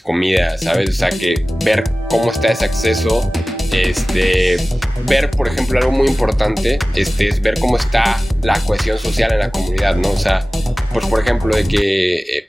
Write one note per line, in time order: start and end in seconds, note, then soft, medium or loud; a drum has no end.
0.37 0.44 E2 medium
0.37 4.34 E4 medium
0.37 kick loud
0.37 closed hi-hat medium
0.49 closed hi-hat soft
0.62 0.69 E3 medium
0.62 open hi-hat medium
0.74 0.81 B2 medium
0.74 closed hi-hat soft
0.83 0.93 D2 medium
0.83 4.34 D5 medium
0.83 kick loud
0.83 closed hi-hat medium
0.97 1.06 B2 medium
0.97 4.34 G5 medium
0.97 closed hi-hat soft
1.11 1.18 G3 loud
1.11 open hi-hat loud
1.24 closed hi-hat soft
1.36 1.46 E2 medium
1.36 kick loud
1.36 closed hi-hat medium
1.48 1.59 E2 medium
1.48 closed hi-hat soft
1.61 1.65 E3 medium
1.61 open hi-hat loud
1.73 1.80 G2 medium
1.73 closed hi-hat soft
1.86 1.93 E2 loud
1.86 kick loud
1.86 closed hi-hat medium
2.10 2.17 E3 medium
2.10 open hi-hat medium
2.23 2.30 B2 medium
2.23 closed hi-hat soft
2.35 2.42 D2 medium
2.35 closed hi-hat medium
2.48 2.54 B2 medium
2.48 closed hi-hat soft
2.60 2.79 E1 medium
2.60 2.67 G3 loud
2.60 open hi-hat loud
2.73 closed hi-hat soft
2.85 2.95 E2 medium
2.85 closed hi-hat medium
2.97 3.07 E2 medium
2.97 closed hi-hat soft
3.10 3.29 E1 medium
3.10 3.14 E3 medium
3.10 open hi-hat loud
3.22 3.29 G2 medium
3.22 closed hi-hat soft
3.34 3.41 E2 loud
3.34 snare medium
3.34 closed hi-hat medium
3.47 snare medium
3.47 closed hi-hat soft
3.59 3.69 E1 loud
3.59 3.66 E3 medium
3.59 open hi-hat loud
3.72 3.91 E1 loud
3.72 3.79 B2 medium
3.72 snare medium
3.72 closed hi-hat medium
3.84 3.91 D2 medium
3.84 snare medium
3.84 closed hi-hat medium
3.97 4.06 E1 medium
3.97 4.03 B2 medium
3.97 snare medium
4.09 4.28 E1 medium
4.09 4.16 G3 medium
4.09 snare medium
4.09 open hi-hat loud
4.21 snare medium
4.21 open hi-hat medium
4.34 4.40 E2 loud
4.34 kick loud
4.34 closed hi-hat medium
4.34 crash medium
4.46 closed hi-hat soft
4.58 4.77 E1 loud
4.58 4.65 E3 medium
4.58 open hi-hat medium
4.71 4.78 B2 medium
4.71 closed hi-hat medium
4.83 4.90 D2 medium
4.83 kick loud
4.83 clap loud
4.83 closed hi-hat medium
4.96 5.02 B2 medium
4.96 closed hi-hat soft
5.08 5.27 E1 medium
5.08 5.15 G3 loud
5.08 open hi-hat loud
5.20 closed hi-hat soft
5.33 5.43 E2 medium
5.33 kick loud
5.33 closed hi-hat medium
5.45 5.55 E2 medium
5.45 closed hi-hat soft
5.58 5.67 E1 loud
5.58 5.62 E3 medium
5.58 open hi-hat loud
5.70 5.89 E1 loud
5.70 5.77 G2 medium
5.70 closed hi-hat medium
5.82 5.89 E2 loud
5.82 kick loud
5.82 clap loud
5.82 closed hi-hat medium
5.95 6.04 E1 medium
5.95 closed hi-hat soft
6.07 6.26 E1 medium
6.07 6.14 E3 medium
6.07 open hi-hat loud
6.20 6.26 B2 medium
6.20 closed hi-hat medium
6.32 6.39 D2 medium
6.32 kick loud
6.32 closed hi-hat medium
6.44 6.51 B2 medium
6.44 closed hi-hat soft
6.57 6.76 E1 medium
6.57 6.64 G3 loud
6.57 open hi-hat medium
6.69 closed hi-hat medium
6.81 6.92 E2 medium
6.81 kick loud
6.81 clap loud
6.81 closed hi-hat medium
6.94 7.04 E2 medium
6.94 closed hi-hat soft
7.06 7.25 E1 medium
7.06 7.10 E3 medium
7.06 open hi-hat loud
7.19 7.26 G2 medium
7.19 closed hi-hat medium
7.31 7.38 E2 loud
7.31 kick loud
7.31 closed hi-hat medium
7.44 closed hi-hat soft
7.56 7.66 E1 loud
7.56 7.63 E3 medium
7.56 open hi-hat loud
7.68 7.87 E1 loud
7.68 7.75 B2 medium
7.68 closed hi-hat medium
7.81 7.88 D2 medium
7.81 kick loud
7.81 clap loud
7.81 closed hi-hat soft
7.93 8.03 E1 medium
7.93 8.00 B2 medium
7.93 closed hi-hat soft
8.05 8.25 E1 medium
8.05 8.12 G3 loud
8.05 open hi-hat loud
8.18 open hi-hat medium
8.30 8.41 E2 medium
8.30 kick loud
8.30 closed hi-hat soft
8.43 8.53 E2 medium
8.43 closed hi-hat soft
8.55 8.74 E1 medium
8.55 8.59 E3 medium
8.55 open hi-hat loud
8.67 8.74 G2 medium
8.67 closed hi-hat soft
8.80 8.87 E2 loud
8.80 kick loud
8.80 clap loud
8.80 closed hi-hat soft
8.92 closed hi-hat soft
9.05 9.24 E1 medium
9.05 9.12 E3 medium
9.05 open hi-hat loud
9.17 9.24 B2 medium
9.17 closed hi-hat soft
9.29 9.36 D2 medium
9.29 kick loud
9.29 closed hi-hat soft
9.42 9.49 B2 medium
9.42 closed hi-hat soft
9.54 9.64 E1 loud
9.54 9.61 G3 loud
9.54 open hi-hat loud
9.67 9.86 E1 loud
9.67 closed hi-hat soft
9.79 9.89 E2 medium
9.79 kick loud
9.79 clap loud
9.79 closed hi-hat soft
9.91 10.01 E1 medium
9.91 10.02 E2 medium
9.91 closed hi-hat soft
10.04 10.23 E1 medium
10.04 10.08 E3 medium
10.04 open hi-hat loud
10.16 10.23 G2 medium
10.16 closed hi-hat soft
10.29 10.35 E2 loud
10.29 kick loud
10.29 closed hi-hat soft
10.41 closed hi-hat soft
10.53 10.72 E1 medium
10.53 10.60 E3 medium
10.53 open hi-hat loud
10.66 10.73 B2 medium
10.66 closed hi-hat soft
10.78 10.85 D2 medium
10.78 kick loud
10.78 clap loud
10.78 closed hi-hat soft
10.91 10.97 B2 medium
10.91 closed hi-hat soft
11.03 11.22 E1 medium
11.03 11.10 G3 loud
11.03 open hi-hat loud
11.16 closed hi-hat soft
11.28 11.38 E2 medium
11.28 kick loud
11.28 clap medium
11.28 closed hi-hat soft
11.40 11.50 E2 medium
11.40 closed hi-hat soft
11.52 11.62 E1 loud
11.52 11.66 E2 medium
11.52 open hi-hat loud
11.65 11.82 D1 medium
11.65 11.79 D3 loud
11.65 closed hi-hat soft
11.77 11.82 E2 medium
11.77 kick loud
11.77 clap loud
11.77 closed hi-hat soft